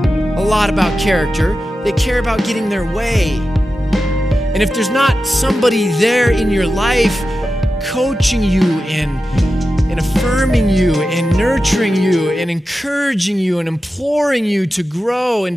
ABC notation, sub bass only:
X:1
M:4/4
L:1/16
Q:"Swing 16ths" 1/4=77
K:Eb
V:1 name="Sub bass" clef=bass
E,,,8 z F,,, F,,,2 z2 E,,,2 | F,,,3 G,,,3 F,,,2 z3 G,,, z4 | E,,,8 z F,,, F,,,2 z2 E,,,2 | F,,,3 G,,,3 F,,,2 z3 G,,, z4 |]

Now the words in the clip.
a lot about character, they care about getting their way. And if there's not somebody there in your life coaching you and, and affirming you and nurturing you and encouraging you and imploring you to grow and